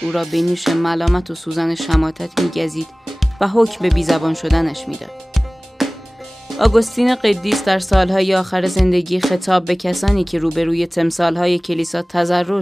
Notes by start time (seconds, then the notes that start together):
0.23 closed hi-hat
0.47 closed hi-hat
0.67 snare, clap, closed hi-hat
1.07 kick, closed hi-hat
1.36 closed hi-hat
1.51 closed hi-hat
1.77 snare, closed hi-hat
1.91 kick, closed hi-hat
2.20 closed hi-hat
2.38 snare, clap, closed hi-hat
2.80 closed hi-hat
3.07 snare, closed hi-hat
3.22 kick, closed hi-hat
3.66 closed hi-hat
3.90 kick, closed hi-hat
4.10 snare, clap, closed hi-hat
4.50 kick, closed hi-hat
4.78 closed hi-hat
4.93 closed hi-hat
5.20 closed hi-hat
5.34 kick, closed hi-hat
5.63 closed hi-hat
5.81 snare, clap, closed hi-hat
6.05 closed hi-hat
6.24 open hi-hat
6.50 snare, closed hi-hat
6.65 kick, closed hi-hat
6.91 closed hi-hat
7.08 closed hi-hat
7.32 closed hi-hat
7.53 snare, clap, closed hi-hat
7.93 kick, closed hi-hat
8.21 closed hi-hat
8.36 closed hi-hat
8.65 snare
8.77 kick, closed hi-hat
9.06 closed hi-hat
9.24 snare, clap, closed hi-hat
9.48 closed hi-hat
9.67 closed hi-hat
9.93 snare, closed hi-hat
10.08 kick, closed hi-hat
10.51 closed hi-hat